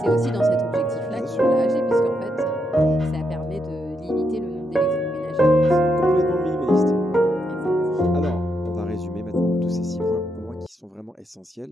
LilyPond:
<<
  \new Staff \with { instrumentName = "Upright piano" } { \time 4/4 \key bes \minor \tempo 4 = 90 bes'8 ees''8 des''4 c''8. bes'8. des''8 | ees''4 r2 des''4 | c''8 f'8 ges'4 aes'8. bes'8. ges'8 | f'4 r2 a'4 | }
  \new Staff \with { instrumentName = "Upright piano" } { \time 4/4 \key bes \minor bes,2 <bes des' f'>2 | ees,2 <bes ees' ges'>2 | ees,2 <ges c' ees'>2 | f,2 <f a c'>2 | }
>>